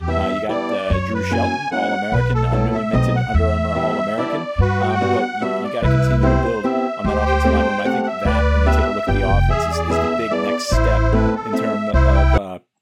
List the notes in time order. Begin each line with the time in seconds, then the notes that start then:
Already playing: E2
0.08 G3 B3 D4 E4 E5
0.49 G3 B3 D4 E4 D5
0.90 F#2 C#5
1.14 B4
1.31 F#3 A#3 C#4 E4 G#5
1.71 F#3 A#3 C#4 E4 F#5
2.12 B1 B4
2.34 A4
2.52 F#3 A3 B3 E4
2.74 E5
2.93 B1 A3 B3 C4 D#4 D#5
3.15 F#5
3.34 E2 E5
3.75 G3 B3 D4 E4
4.18 G3 B3 D4 E4 D5
4.58 G2 F#4 B4
4.81 F#5
4.88 G5
4.94 F#5
5.01 G3 B3 D4 F#4
5.41 G3 B3 D4 F#4 E5
5.64 D5
5.82 C2 E4 B4
6.22 B3 C4 E4 G4 C5
6.63 B3 C4 E4 G4 E5
7.04 D2 G4 C5
7.26 C5 G5
7.44 A3 C4 D4 G4
7.85 A3 C4 D4 G4 F#5
8.03 F#5
8.07 E5
8.25 D2 B4 D5
8.66 B3 D4 F4 G4 E5
9.07 G1 B3 D4 F4 G4 G5
9.30 F1
9.49 E2 G#4 E5
9.71 D5
9.90 B3 D4 E4 G#4 E5
10.31 B3 D4 E4 G#4 D5
10.71 A1 E4 C5
11.12 A3 C4 E4 A4 B4
11.35 A4
11.53 A3 C4 E4 A4 E5
11.94 C2 E4 C5
12.14 G5
12.33 B3 C4 E4 G4 F#5